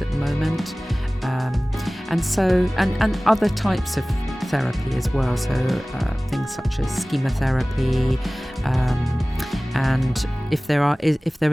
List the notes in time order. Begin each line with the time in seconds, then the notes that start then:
Already playing: G#1 F#3 G#3 B3 D#4 F#4 B4
0.12 closed hi-hat
0.27 closed hi-hat
0.45 closed hi-hat
0.58 snare, closed hi-hat, tambourine
0.77 muted upright bass stroke, closed hi-hat
0.90 F#1, kick, closed hi-hat
1.08 closed hi-hat
1.22 G#4, closed hi-hat
1.40 closed hi-hat
1.54 G#1, kick, closed hi-hat
1.72 F#3 G#3 B3 D#4 F#4 G#4, closed hi-hat
1.85 snare, closed hi-hat, tambourine
2.05 closed hi-hat
2.18 G1, closed hi-hat
2.36 closed hi-hat
2.47 F#1 G#3 B3 C#4 E4 F#4 B4, kick, closed hi-hat
2.67 closed hi-hat
2.82 closed hi-hat
3.00 kick, closed hi-hat
3.14 snare, closed hi-hat, tambourine
3.32 muted upright bass stroke, closed hi-hat
3.45 G#1, closed hi-hat
3.62 G#3 B3 C#4 E4 F#4, closed hi-hat
3.76 D#2 F#3 A#3 C#4 D#4 F#4 G#4, closed hi-hat
3.95 closed hi-hat
4.07 F#3 A#3 C#4 D#4 F#4, kick, closed hi-hat
4.28 G#4, snare, closed hi-hat
4.40 snare, closed hi-hat, tambourine
4.60 closed hi-hat
4.73 A1, closed hi-hat
4.91 closed hi-hat
5.04 G#1 F#3 G#3 B3 D#4 F#4 B4, kick, closed hi-hat
5.23 closed hi-hat
5.37 closed hi-hat
5.55 closed hi-hat
5.69 snare, closed hi-hat, tambourine
5.88 muted upright bass stroke, closed hi-hat
6.00 F#1, kick, closed hi-hat
6.18 closed hi-hat
6.33 G#4, closed hi-hat
6.51 closed hi-hat
6.65 G#1, kick, closed hi-hat
6.82 F#3 G#3 B3 D#4 F#4 G#4, closed hi-hat
6.96 snare, closed hi-hat, tambourine
7.16 closed hi-hat
7.29 G1, closed hi-hat
7.47 closed hi-hat
7.58 F#1 G#3 B3 C#4 E4 F#4 B4, kick, closed hi-hat
7.62 B4
7.78 closed hi-hat
7.93 closed hi-hat
8.10 kick, closed hi-hat
8.24 snare, closed hi-hat, tambourine
8.43 muted upright bass stroke, closed hi-hat
8.56 G#1, closed hi-hat
8.73 G#3 B3 C#4 E4 F#4, kick, closed hi-hat
8.87 D#2 F#3 A#3 C#4 D#4 F#4 G#4, closed hi-hat
9.06 closed hi-hat
9.17 F#3 A#3 C#4 D#4 F#4, kick, closed hi-hat
9.39 G#4, snare, closed hi-hat
9.51 A#1, snare, closed hi-hat, tambourine
9.71 closed hi-hat
9.84 A1, closed hi-hat
10.02 closed hi-hat
10.15 G#1 F#3 G#3 B3 D#4 F#4 G#4 B4, kick, snare, tambourine